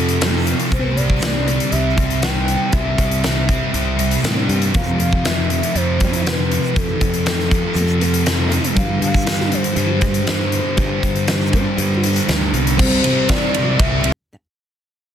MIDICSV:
0, 0, Header, 1, 5, 480
1, 0, Start_track
1, 0, Key_signature, 0, "major"
1, 0, Tempo, 503356
1, 681, Time_signature, 4, 2, 24, 8
1, 13469, End_track
2, 0, Start_track
2, 0, Title_t, "Soft synth lead"
2, 0, Program_c, 0, 80
2, 0, Note_on_c, 0, 69, 96
2, 400, Note_off_c, 0, 69, 0
2, 679, Note_on_c, 0, 72, 90
2, 917, Note_on_c, 0, 74, 96
2, 931, Note_off_c, 0, 72, 0
2, 1634, Note_on_c, 0, 76, 103
2, 1649, Note_off_c, 0, 74, 0
2, 2120, Note_on_c, 0, 79, 106
2, 2135, Note_off_c, 0, 76, 0
2, 2602, Note_off_c, 0, 79, 0
2, 2607, Note_on_c, 0, 76, 92
2, 4007, Note_off_c, 0, 76, 0
2, 4525, Note_on_c, 0, 77, 98
2, 4747, Note_off_c, 0, 77, 0
2, 4763, Note_on_c, 0, 77, 111
2, 5007, Note_on_c, 0, 76, 99
2, 5021, Note_off_c, 0, 77, 0
2, 5490, Note_on_c, 0, 72, 90
2, 5505, Note_off_c, 0, 76, 0
2, 5978, Note_on_c, 0, 71, 85
2, 5992, Note_off_c, 0, 72, 0
2, 6453, Note_on_c, 0, 69, 84
2, 6467, Note_off_c, 0, 71, 0
2, 8126, Note_off_c, 0, 69, 0
2, 8359, Note_on_c, 0, 77, 104
2, 8583, Note_off_c, 0, 77, 0
2, 8612, Note_on_c, 0, 77, 114
2, 9096, Note_on_c, 0, 72, 93
2, 9111, Note_off_c, 0, 77, 0
2, 11727, Note_off_c, 0, 72, 0
2, 12182, Note_on_c, 0, 72, 97
2, 12668, Note_on_c, 0, 74, 101
2, 12682, Note_off_c, 0, 72, 0
2, 13147, Note_on_c, 0, 76, 101
2, 13162, Note_off_c, 0, 74, 0
2, 13469, Note_off_c, 0, 76, 0
2, 13469, End_track
3, 0, Start_track
3, 0, Title_t, "Distorted electric guitar"
3, 0, Program_c, 1, 30
3, 0, Note_on_c, 1, 41, 68
3, 0, Note_on_c, 1, 48, 59
3, 0, Note_on_c, 1, 53, 62
3, 168, Note_off_c, 1, 41, 0
3, 179, Note_on_c, 1, 41, 68
3, 186, Note_off_c, 1, 48, 0
3, 197, Note_on_c, 1, 48, 70
3, 200, Note_off_c, 1, 53, 0
3, 212, Note_on_c, 1, 53, 64
3, 656, Note_off_c, 1, 41, 0
3, 662, Note_off_c, 1, 48, 0
3, 672, Note_off_c, 1, 53, 0
3, 673, Note_on_c, 1, 48, 94
3, 687, Note_on_c, 1, 55, 99
3, 700, Note_on_c, 1, 60, 109
3, 1143, Note_off_c, 1, 48, 0
3, 1146, Note_on_c, 1, 48, 74
3, 1157, Note_off_c, 1, 55, 0
3, 1161, Note_on_c, 1, 55, 69
3, 1174, Note_off_c, 1, 60, 0
3, 1178, Note_on_c, 1, 60, 78
3, 1392, Note_off_c, 1, 60, 0
3, 1396, Note_on_c, 1, 60, 63
3, 1421, Note_off_c, 1, 55, 0
3, 1425, Note_on_c, 1, 55, 54
3, 1628, Note_off_c, 1, 48, 0
3, 1632, Note_on_c, 1, 48, 68
3, 1641, Note_off_c, 1, 55, 0
3, 1652, Note_on_c, 1, 55, 82
3, 1662, Note_off_c, 1, 60, 0
3, 1666, Note_on_c, 1, 60, 78
3, 1872, Note_off_c, 1, 60, 0
3, 1875, Note_on_c, 1, 60, 59
3, 1895, Note_off_c, 1, 55, 0
3, 1906, Note_on_c, 1, 55, 47
3, 2099, Note_off_c, 1, 48, 0
3, 2110, Note_on_c, 1, 48, 72
3, 2116, Note_off_c, 1, 55, 0
3, 2127, Note_on_c, 1, 55, 75
3, 2139, Note_off_c, 1, 60, 0
3, 2143, Note_on_c, 1, 60, 69
3, 2583, Note_off_c, 1, 48, 0
3, 2595, Note_on_c, 1, 48, 90
3, 2600, Note_off_c, 1, 55, 0
3, 2612, Note_on_c, 1, 55, 92
3, 2623, Note_off_c, 1, 60, 0
3, 2627, Note_on_c, 1, 60, 100
3, 3060, Note_off_c, 1, 48, 0
3, 3071, Note_on_c, 1, 48, 67
3, 3075, Note_off_c, 1, 55, 0
3, 3086, Note_on_c, 1, 55, 78
3, 3099, Note_off_c, 1, 60, 0
3, 3103, Note_on_c, 1, 60, 80
3, 3299, Note_off_c, 1, 60, 0
3, 3303, Note_on_c, 1, 60, 63
3, 3327, Note_off_c, 1, 55, 0
3, 3338, Note_on_c, 1, 55, 47
3, 3537, Note_off_c, 1, 48, 0
3, 3548, Note_on_c, 1, 48, 76
3, 3556, Note_off_c, 1, 55, 0
3, 3567, Note_on_c, 1, 55, 72
3, 3576, Note_off_c, 1, 60, 0
3, 3580, Note_on_c, 1, 60, 74
3, 3777, Note_off_c, 1, 60, 0
3, 3780, Note_on_c, 1, 60, 57
3, 3804, Note_off_c, 1, 55, 0
3, 3815, Note_on_c, 1, 55, 51
3, 4012, Note_off_c, 1, 48, 0
3, 4024, Note_on_c, 1, 48, 66
3, 4028, Note_off_c, 1, 55, 0
3, 4040, Note_on_c, 1, 55, 79
3, 4053, Note_off_c, 1, 60, 0
3, 4057, Note_on_c, 1, 60, 80
3, 4499, Note_off_c, 1, 48, 0
3, 4506, Note_on_c, 1, 41, 95
3, 4507, Note_off_c, 1, 55, 0
3, 4523, Note_on_c, 1, 48, 96
3, 4539, Note_on_c, 1, 53, 108
3, 4989, Note_off_c, 1, 41, 0
3, 4992, Note_on_c, 1, 41, 70
3, 5000, Note_off_c, 1, 48, 0
3, 5011, Note_on_c, 1, 48, 76
3, 5022, Note_off_c, 1, 53, 0
3, 5026, Note_on_c, 1, 53, 73
3, 5224, Note_off_c, 1, 53, 0
3, 5228, Note_on_c, 1, 53, 63
3, 5247, Note_off_c, 1, 48, 0
3, 5258, Note_on_c, 1, 48, 49
3, 5466, Note_off_c, 1, 41, 0
3, 5470, Note_on_c, 1, 41, 72
3, 5477, Note_off_c, 1, 48, 0
3, 5488, Note_on_c, 1, 48, 74
3, 5494, Note_off_c, 1, 53, 0
3, 5498, Note_on_c, 1, 53, 78
3, 5709, Note_off_c, 1, 53, 0
3, 5713, Note_on_c, 1, 53, 57
3, 5737, Note_off_c, 1, 48, 0
3, 5748, Note_on_c, 1, 48, 46
3, 5933, Note_off_c, 1, 41, 0
3, 5945, Note_on_c, 1, 41, 62
3, 5952, Note_off_c, 1, 48, 0
3, 5964, Note_on_c, 1, 48, 72
3, 5979, Note_off_c, 1, 53, 0
3, 5983, Note_on_c, 1, 53, 74
3, 6420, Note_off_c, 1, 41, 0
3, 6431, Note_on_c, 1, 41, 104
3, 6437, Note_off_c, 1, 48, 0
3, 6448, Note_on_c, 1, 48, 95
3, 6461, Note_off_c, 1, 53, 0
3, 6465, Note_on_c, 1, 53, 100
3, 6898, Note_off_c, 1, 41, 0
3, 6909, Note_on_c, 1, 41, 67
3, 6911, Note_off_c, 1, 48, 0
3, 6923, Note_on_c, 1, 48, 85
3, 6937, Note_off_c, 1, 53, 0
3, 6941, Note_on_c, 1, 53, 82
3, 7136, Note_off_c, 1, 53, 0
3, 7140, Note_on_c, 1, 53, 54
3, 7162, Note_off_c, 1, 48, 0
3, 7173, Note_on_c, 1, 48, 50
3, 7375, Note_off_c, 1, 41, 0
3, 7386, Note_on_c, 1, 41, 75
3, 7391, Note_off_c, 1, 48, 0
3, 7395, Note_off_c, 1, 60, 0
3, 7402, Note_on_c, 1, 48, 71
3, 7414, Note_off_c, 1, 53, 0
3, 7418, Note_on_c, 1, 53, 69
3, 7621, Note_off_c, 1, 53, 0
3, 7624, Note_on_c, 1, 53, 65
3, 7645, Note_off_c, 1, 48, 0
3, 7656, Note_on_c, 1, 48, 52
3, 7847, Note_off_c, 1, 41, 0
3, 7858, Note_on_c, 1, 41, 61
3, 7864, Note_off_c, 1, 48, 0
3, 7875, Note_on_c, 1, 48, 67
3, 7889, Note_off_c, 1, 53, 0
3, 7893, Note_on_c, 1, 53, 82
3, 8330, Note_off_c, 1, 41, 0
3, 8334, Note_on_c, 1, 43, 87
3, 8343, Note_off_c, 1, 48, 0
3, 8355, Note_on_c, 1, 50, 102
3, 8363, Note_off_c, 1, 53, 0
3, 8369, Note_on_c, 1, 55, 110
3, 8809, Note_off_c, 1, 43, 0
3, 8813, Note_on_c, 1, 43, 66
3, 8817, Note_off_c, 1, 50, 0
3, 8829, Note_on_c, 1, 50, 84
3, 8841, Note_off_c, 1, 55, 0
3, 8845, Note_on_c, 1, 55, 80
3, 9059, Note_off_c, 1, 55, 0
3, 9062, Note_on_c, 1, 55, 64
3, 9082, Note_off_c, 1, 50, 0
3, 9094, Note_on_c, 1, 50, 52
3, 9292, Note_off_c, 1, 43, 0
3, 9296, Note_on_c, 1, 43, 79
3, 9303, Note_off_c, 1, 50, 0
3, 9315, Note_on_c, 1, 50, 80
3, 9323, Note_off_c, 1, 55, 0
3, 9327, Note_on_c, 1, 55, 75
3, 9547, Note_off_c, 1, 55, 0
3, 9550, Note_on_c, 1, 55, 66
3, 9569, Note_off_c, 1, 50, 0
3, 9581, Note_on_c, 1, 50, 53
3, 9774, Note_off_c, 1, 43, 0
3, 9785, Note_on_c, 1, 43, 65
3, 9790, Note_off_c, 1, 50, 0
3, 9801, Note_on_c, 1, 50, 69
3, 9813, Note_off_c, 1, 55, 0
3, 9817, Note_on_c, 1, 55, 67
3, 10252, Note_off_c, 1, 43, 0
3, 10264, Note_on_c, 1, 43, 94
3, 10273, Note_off_c, 1, 50, 0
3, 10284, Note_on_c, 1, 50, 102
3, 10288, Note_off_c, 1, 55, 0
3, 10300, Note_on_c, 1, 55, 103
3, 10737, Note_off_c, 1, 43, 0
3, 10749, Note_on_c, 1, 43, 78
3, 10758, Note_off_c, 1, 50, 0
3, 10769, Note_on_c, 1, 50, 78
3, 10772, Note_off_c, 1, 55, 0
3, 10783, Note_on_c, 1, 55, 73
3, 10988, Note_off_c, 1, 55, 0
3, 10999, Note_on_c, 1, 55, 58
3, 11015, Note_off_c, 1, 50, 0
3, 11027, Note_on_c, 1, 50, 48
3, 11223, Note_off_c, 1, 43, 0
3, 11235, Note_on_c, 1, 43, 68
3, 11238, Note_off_c, 1, 50, 0
3, 11249, Note_on_c, 1, 50, 84
3, 11253, Note_off_c, 1, 55, 0
3, 11264, Note_on_c, 1, 55, 79
3, 11454, Note_off_c, 1, 55, 0
3, 11466, Note_on_c, 1, 55, 58
3, 11484, Note_off_c, 1, 50, 0
3, 11495, Note_on_c, 1, 50, 52
3, 11700, Note_off_c, 1, 43, 0
3, 11712, Note_on_c, 1, 43, 67
3, 11720, Note_off_c, 1, 50, 0
3, 11731, Note_on_c, 1, 50, 77
3, 11735, Note_off_c, 1, 55, 0
3, 11746, Note_on_c, 1, 55, 71
3, 12180, Note_off_c, 1, 43, 0
3, 12184, Note_off_c, 1, 50, 0
3, 12187, Note_on_c, 1, 48, 103
3, 12194, Note_off_c, 1, 55, 0
3, 12205, Note_on_c, 1, 55, 107
3, 12221, Note_on_c, 1, 60, 113
3, 12896, Note_off_c, 1, 60, 0
3, 12900, Note_on_c, 1, 60, 70
3, 12932, Note_off_c, 1, 55, 0
3, 12936, Note_on_c, 1, 55, 51
3, 13130, Note_off_c, 1, 48, 0
3, 13134, Note_on_c, 1, 48, 84
3, 13140, Note_off_c, 1, 55, 0
3, 13152, Note_on_c, 1, 55, 81
3, 13165, Note_off_c, 1, 60, 0
3, 13169, Note_on_c, 1, 60, 88
3, 13374, Note_off_c, 1, 60, 0
3, 13378, Note_on_c, 1, 60, 65
3, 13401, Note_off_c, 1, 55, 0
3, 13413, Note_on_c, 1, 55, 53
3, 13469, Note_off_c, 1, 48, 0
3, 13469, Note_off_c, 1, 55, 0
3, 13469, Note_off_c, 1, 60, 0
3, 13469, End_track
4, 0, Start_track
4, 0, Title_t, "Picked electric bass"
4, 0, Program_c, 2, 34
4, 0, Note_on_c, 2, 41, 84
4, 502, Note_off_c, 2, 41, 0
4, 681, Note_on_c, 2, 36, 89
4, 878, Note_off_c, 2, 36, 0
4, 921, Note_on_c, 2, 36, 95
4, 1512, Note_off_c, 2, 36, 0
4, 1641, Note_on_c, 2, 36, 95
4, 2428, Note_off_c, 2, 36, 0
4, 2602, Note_on_c, 2, 36, 95
4, 2799, Note_off_c, 2, 36, 0
4, 2844, Note_on_c, 2, 36, 94
4, 3433, Note_off_c, 2, 36, 0
4, 3565, Note_on_c, 2, 36, 90
4, 3957, Note_off_c, 2, 36, 0
4, 4038, Note_on_c, 2, 45, 76
4, 4257, Note_off_c, 2, 45, 0
4, 4278, Note_on_c, 2, 43, 84
4, 4496, Note_off_c, 2, 43, 0
4, 4756, Note_on_c, 2, 41, 87
4, 5348, Note_off_c, 2, 41, 0
4, 5484, Note_on_c, 2, 41, 88
4, 6268, Note_off_c, 2, 41, 0
4, 6449, Note_on_c, 2, 41, 85
4, 6642, Note_off_c, 2, 41, 0
4, 6683, Note_on_c, 2, 41, 83
4, 7271, Note_off_c, 2, 41, 0
4, 7391, Note_on_c, 2, 41, 94
4, 8181, Note_off_c, 2, 41, 0
4, 8355, Note_on_c, 2, 43, 87
4, 8554, Note_off_c, 2, 43, 0
4, 8593, Note_on_c, 2, 43, 81
4, 9185, Note_off_c, 2, 43, 0
4, 9307, Note_on_c, 2, 43, 85
4, 10098, Note_off_c, 2, 43, 0
4, 10272, Note_on_c, 2, 43, 103
4, 10472, Note_off_c, 2, 43, 0
4, 10516, Note_on_c, 2, 43, 88
4, 11106, Note_off_c, 2, 43, 0
4, 11228, Note_on_c, 2, 43, 83
4, 11625, Note_off_c, 2, 43, 0
4, 11715, Note_on_c, 2, 38, 73
4, 11932, Note_off_c, 2, 38, 0
4, 11953, Note_on_c, 2, 36, 78
4, 12171, Note_off_c, 2, 36, 0
4, 12196, Note_on_c, 2, 36, 91
4, 12393, Note_off_c, 2, 36, 0
4, 13154, Note_on_c, 2, 36, 99
4, 13351, Note_off_c, 2, 36, 0
4, 13387, Note_on_c, 2, 36, 86
4, 13469, Note_off_c, 2, 36, 0
4, 13469, End_track
5, 0, Start_track
5, 0, Title_t, "Drums"
5, 83, Note_on_c, 9, 42, 64
5, 178, Note_off_c, 9, 42, 0
5, 203, Note_on_c, 9, 42, 75
5, 209, Note_on_c, 9, 38, 115
5, 298, Note_off_c, 9, 42, 0
5, 304, Note_off_c, 9, 38, 0
5, 447, Note_on_c, 9, 42, 65
5, 543, Note_off_c, 9, 42, 0
5, 568, Note_on_c, 9, 42, 58
5, 663, Note_off_c, 9, 42, 0
5, 686, Note_on_c, 9, 36, 111
5, 687, Note_on_c, 9, 42, 57
5, 781, Note_off_c, 9, 36, 0
5, 782, Note_off_c, 9, 42, 0
5, 929, Note_on_c, 9, 42, 61
5, 1024, Note_off_c, 9, 42, 0
5, 1046, Note_on_c, 9, 36, 75
5, 1141, Note_off_c, 9, 36, 0
5, 1164, Note_on_c, 9, 42, 74
5, 1170, Note_on_c, 9, 38, 117
5, 1259, Note_off_c, 9, 42, 0
5, 1265, Note_off_c, 9, 38, 0
5, 1408, Note_on_c, 9, 42, 75
5, 1503, Note_off_c, 9, 42, 0
5, 1528, Note_on_c, 9, 42, 67
5, 1624, Note_off_c, 9, 42, 0
5, 1642, Note_on_c, 9, 42, 65
5, 1737, Note_off_c, 9, 42, 0
5, 1884, Note_on_c, 9, 42, 64
5, 1885, Note_on_c, 9, 36, 89
5, 1980, Note_off_c, 9, 42, 0
5, 1981, Note_off_c, 9, 36, 0
5, 2007, Note_on_c, 9, 42, 61
5, 2102, Note_off_c, 9, 42, 0
5, 2120, Note_on_c, 9, 42, 64
5, 2126, Note_on_c, 9, 38, 114
5, 2216, Note_off_c, 9, 42, 0
5, 2222, Note_off_c, 9, 38, 0
5, 2365, Note_on_c, 9, 42, 72
5, 2460, Note_off_c, 9, 42, 0
5, 2599, Note_on_c, 9, 42, 65
5, 2603, Note_on_c, 9, 36, 100
5, 2694, Note_off_c, 9, 42, 0
5, 2698, Note_off_c, 9, 36, 0
5, 2845, Note_on_c, 9, 36, 76
5, 2847, Note_on_c, 9, 42, 63
5, 2941, Note_off_c, 9, 36, 0
5, 2943, Note_off_c, 9, 42, 0
5, 2970, Note_on_c, 9, 42, 69
5, 3065, Note_off_c, 9, 42, 0
5, 3087, Note_on_c, 9, 42, 75
5, 3093, Note_on_c, 9, 38, 104
5, 3182, Note_off_c, 9, 42, 0
5, 3188, Note_off_c, 9, 38, 0
5, 3326, Note_on_c, 9, 36, 89
5, 3328, Note_on_c, 9, 42, 78
5, 3422, Note_off_c, 9, 36, 0
5, 3423, Note_off_c, 9, 42, 0
5, 3568, Note_on_c, 9, 42, 70
5, 3663, Note_off_c, 9, 42, 0
5, 3804, Note_on_c, 9, 42, 79
5, 3900, Note_off_c, 9, 42, 0
5, 3922, Note_on_c, 9, 42, 72
5, 4017, Note_off_c, 9, 42, 0
5, 4046, Note_on_c, 9, 42, 71
5, 4051, Note_on_c, 9, 38, 108
5, 4141, Note_off_c, 9, 42, 0
5, 4147, Note_off_c, 9, 38, 0
5, 4285, Note_on_c, 9, 42, 71
5, 4381, Note_off_c, 9, 42, 0
5, 4403, Note_on_c, 9, 42, 70
5, 4498, Note_off_c, 9, 42, 0
5, 4523, Note_on_c, 9, 42, 62
5, 4527, Note_on_c, 9, 36, 108
5, 4618, Note_off_c, 9, 42, 0
5, 4622, Note_off_c, 9, 36, 0
5, 4767, Note_on_c, 9, 42, 70
5, 4862, Note_off_c, 9, 42, 0
5, 4888, Note_on_c, 9, 36, 78
5, 4984, Note_off_c, 9, 36, 0
5, 5005, Note_on_c, 9, 42, 65
5, 5011, Note_on_c, 9, 38, 109
5, 5101, Note_off_c, 9, 42, 0
5, 5107, Note_off_c, 9, 38, 0
5, 5246, Note_on_c, 9, 42, 71
5, 5341, Note_off_c, 9, 42, 0
5, 5371, Note_on_c, 9, 42, 68
5, 5466, Note_off_c, 9, 42, 0
5, 5488, Note_on_c, 9, 42, 68
5, 5584, Note_off_c, 9, 42, 0
5, 5725, Note_on_c, 9, 42, 66
5, 5730, Note_on_c, 9, 36, 85
5, 5820, Note_off_c, 9, 42, 0
5, 5826, Note_off_c, 9, 36, 0
5, 5850, Note_on_c, 9, 42, 61
5, 5945, Note_off_c, 9, 42, 0
5, 5975, Note_on_c, 9, 42, 64
5, 5981, Note_on_c, 9, 38, 117
5, 6071, Note_off_c, 9, 42, 0
5, 6076, Note_off_c, 9, 38, 0
5, 6212, Note_on_c, 9, 42, 74
5, 6308, Note_off_c, 9, 42, 0
5, 6448, Note_on_c, 9, 42, 70
5, 6449, Note_on_c, 9, 36, 102
5, 6543, Note_off_c, 9, 42, 0
5, 6544, Note_off_c, 9, 36, 0
5, 6685, Note_on_c, 9, 42, 64
5, 6687, Note_on_c, 9, 36, 87
5, 6781, Note_off_c, 9, 42, 0
5, 6783, Note_off_c, 9, 36, 0
5, 6805, Note_on_c, 9, 42, 62
5, 6901, Note_off_c, 9, 42, 0
5, 6924, Note_on_c, 9, 42, 78
5, 6930, Note_on_c, 9, 38, 116
5, 7020, Note_off_c, 9, 42, 0
5, 7025, Note_off_c, 9, 38, 0
5, 7052, Note_on_c, 9, 38, 32
5, 7147, Note_off_c, 9, 38, 0
5, 7165, Note_on_c, 9, 36, 90
5, 7165, Note_on_c, 9, 42, 81
5, 7261, Note_off_c, 9, 36, 0
5, 7261, Note_off_c, 9, 42, 0
5, 7403, Note_on_c, 9, 42, 73
5, 7499, Note_off_c, 9, 42, 0
5, 7642, Note_on_c, 9, 42, 71
5, 7738, Note_off_c, 9, 42, 0
5, 7760, Note_on_c, 9, 42, 68
5, 7855, Note_off_c, 9, 42, 0
5, 7878, Note_on_c, 9, 42, 76
5, 7884, Note_on_c, 9, 38, 101
5, 7974, Note_off_c, 9, 42, 0
5, 7979, Note_off_c, 9, 38, 0
5, 8122, Note_on_c, 9, 42, 81
5, 8218, Note_off_c, 9, 42, 0
5, 8243, Note_on_c, 9, 42, 65
5, 8338, Note_off_c, 9, 42, 0
5, 8359, Note_on_c, 9, 36, 108
5, 8359, Note_on_c, 9, 42, 69
5, 8454, Note_off_c, 9, 42, 0
5, 8455, Note_off_c, 9, 36, 0
5, 8602, Note_on_c, 9, 42, 71
5, 8697, Note_off_c, 9, 42, 0
5, 8720, Note_on_c, 9, 36, 74
5, 8816, Note_off_c, 9, 36, 0
5, 8836, Note_on_c, 9, 42, 75
5, 8842, Note_on_c, 9, 38, 111
5, 8932, Note_off_c, 9, 42, 0
5, 8937, Note_off_c, 9, 38, 0
5, 8967, Note_on_c, 9, 38, 35
5, 9062, Note_off_c, 9, 38, 0
5, 9076, Note_on_c, 9, 42, 71
5, 9172, Note_off_c, 9, 42, 0
5, 9195, Note_on_c, 9, 42, 60
5, 9290, Note_off_c, 9, 42, 0
5, 9310, Note_on_c, 9, 42, 59
5, 9405, Note_off_c, 9, 42, 0
5, 9548, Note_on_c, 9, 42, 70
5, 9554, Note_on_c, 9, 36, 87
5, 9643, Note_off_c, 9, 42, 0
5, 9650, Note_off_c, 9, 36, 0
5, 9671, Note_on_c, 9, 42, 62
5, 9767, Note_off_c, 9, 42, 0
5, 9792, Note_on_c, 9, 42, 69
5, 9798, Note_on_c, 9, 38, 106
5, 9888, Note_off_c, 9, 42, 0
5, 9893, Note_off_c, 9, 38, 0
5, 10034, Note_on_c, 9, 42, 63
5, 10130, Note_off_c, 9, 42, 0
5, 10273, Note_on_c, 9, 42, 59
5, 10277, Note_on_c, 9, 36, 93
5, 10369, Note_off_c, 9, 42, 0
5, 10373, Note_off_c, 9, 36, 0
5, 10519, Note_on_c, 9, 36, 80
5, 10519, Note_on_c, 9, 42, 62
5, 10614, Note_off_c, 9, 36, 0
5, 10615, Note_off_c, 9, 42, 0
5, 10638, Note_on_c, 9, 42, 58
5, 10733, Note_off_c, 9, 42, 0
5, 10753, Note_on_c, 9, 42, 72
5, 10758, Note_on_c, 9, 38, 122
5, 10848, Note_off_c, 9, 42, 0
5, 10854, Note_off_c, 9, 38, 0
5, 10995, Note_on_c, 9, 42, 72
5, 10998, Note_on_c, 9, 36, 90
5, 11091, Note_off_c, 9, 42, 0
5, 11093, Note_off_c, 9, 36, 0
5, 11236, Note_on_c, 9, 42, 67
5, 11332, Note_off_c, 9, 42, 0
5, 11477, Note_on_c, 9, 42, 79
5, 11572, Note_off_c, 9, 42, 0
5, 11596, Note_on_c, 9, 42, 72
5, 11691, Note_off_c, 9, 42, 0
5, 11717, Note_on_c, 9, 42, 69
5, 11723, Note_on_c, 9, 38, 106
5, 11812, Note_off_c, 9, 42, 0
5, 11818, Note_off_c, 9, 38, 0
5, 11956, Note_on_c, 9, 42, 74
5, 12052, Note_off_c, 9, 42, 0
5, 12082, Note_on_c, 9, 42, 62
5, 12178, Note_off_c, 9, 42, 0
5, 12199, Note_on_c, 9, 36, 107
5, 12201, Note_on_c, 9, 49, 121
5, 12295, Note_off_c, 9, 36, 0
5, 12296, Note_off_c, 9, 49, 0
5, 12436, Note_on_c, 9, 51, 77
5, 12441, Note_on_c, 9, 38, 34
5, 12531, Note_off_c, 9, 51, 0
5, 12537, Note_off_c, 9, 38, 0
5, 12672, Note_on_c, 9, 51, 99
5, 12677, Note_on_c, 9, 36, 118
5, 12677, Note_on_c, 9, 38, 125
5, 12767, Note_off_c, 9, 51, 0
5, 12772, Note_off_c, 9, 36, 0
5, 12773, Note_off_c, 9, 38, 0
5, 12916, Note_on_c, 9, 51, 82
5, 13011, Note_off_c, 9, 51, 0
5, 13155, Note_on_c, 9, 36, 109
5, 13155, Note_on_c, 9, 51, 99
5, 13250, Note_off_c, 9, 36, 0
5, 13250, Note_off_c, 9, 51, 0
5, 13388, Note_on_c, 9, 51, 81
5, 13469, Note_off_c, 9, 51, 0
5, 13469, End_track
0, 0, End_of_file